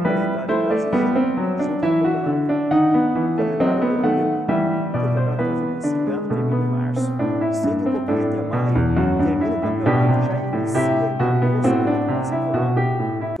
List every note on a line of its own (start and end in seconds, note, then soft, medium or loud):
0.05 0.32 G3 medium
0.05 0.32 E4 medium
0.05 0.32 B4 medium
0.48 0.69 A3 medium
0.48 0.70 E4 medium
0.48 0.70 C5 medium
0.70 0.92 A3 medium
0.70 1.78 D5 medium
0.93 1.20 G3 medium
0.93 1.14 B3 medium
1.16 1.43 C4 medium
1.37 1.65 F#3 medium
1.59 1.81 D4 medium
1.83 2.10 E3 medium
1.83 2.04 E4 medium
1.83 2.68 E5 medium
2.05 2.32 F#4 medium
2.26 2.53 D3 medium
2.49 2.70 D4 medium
2.71 2.99 D#3 medium
2.71 2.93 D#4 medium
2.71 3.58 F#5 medium
2.94 3.21 B3 medium
3.15 3.43 E3 medium
3.38 3.59 A3 medium
3.60 3.88 F#3 medium
3.60 3.82 C4 medium
3.60 3.88 D#5 medium
3.82 4.04 B3 medium
4.03 4.32 D#3 medium
4.03 4.32 A3 medium
4.03 4.32 F#5 medium
4.48 4.77 E3 medium
4.48 5.36 G3 medium
4.48 4.77 E5 medium
4.94 5.22 B2 medium
4.94 5.16 D5 medium
5.17 5.39 C5 medium
5.39 5.67 E3 medium
5.39 5.67 B3 medium
5.39 8.03 B4 medium
5.83 6.12 D3 medium
5.83 6.06 D4 medium
6.07 6.29 G#3 medium
6.30 7.16 B2 medium
6.30 6.51 A3 medium
6.52 6.79 B3 medium
6.96 7.18 C4 medium
7.19 7.47 A2 medium
7.19 7.41 D4 medium
7.41 7.69 E4 medium
7.64 7.91 G2 medium
7.86 8.07 C4 medium
8.08 8.36 A2 medium
8.08 8.94 D4 medium
8.08 9.82 A4 medium
8.53 8.74 B2 medium
8.75 8.97 E2 medium
8.96 9.18 F#2 medium
8.96 9.24 F#4 medium
9.19 9.47 G2 medium
9.41 9.69 E4 medium
9.63 9.85 A2 medium
9.86 10.08 B2 medium
9.86 10.72 D4 medium
9.86 10.72 G4 medium
10.09 10.36 C3 medium
10.53 10.74 A2 medium
10.74 11.02 C3 medium
10.74 11.02 E4 medium
10.74 11.61 G4 medium
11.19 11.47 B2 medium
11.19 11.41 F#4 medium
11.42 11.63 B3 medium
11.64 11.92 A2 medium
11.64 11.86 C4 medium
11.64 12.52 F#4 medium
11.87 12.14 D4 medium
12.08 12.36 C3 medium
12.32 12.53 E4 medium
12.54 12.81 B2 medium
12.54 12.75 F#4 medium
12.77 13.04 G4 medium
12.99 13.27 A2 medium
13.21 13.37 E4 medium